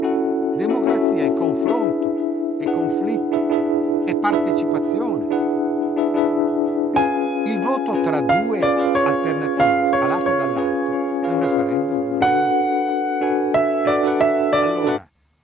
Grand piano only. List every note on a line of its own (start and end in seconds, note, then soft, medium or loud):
6.96 8.32 G#5 loud
8.29 8.36 F5 loud
8.62 8.96 D5 medium
8.95 9.62 C#5 medium
9.60 9.94 F5 loud
9.93 10.25 C#5 medium
10.26 11.54 C#5 medium
12.22 13.51 F#5 loud
13.54 13.89 E5 loud
13.87 14.18 D5 medium
14.21 14.55 E5 loud
14.53 14.99 D5 loud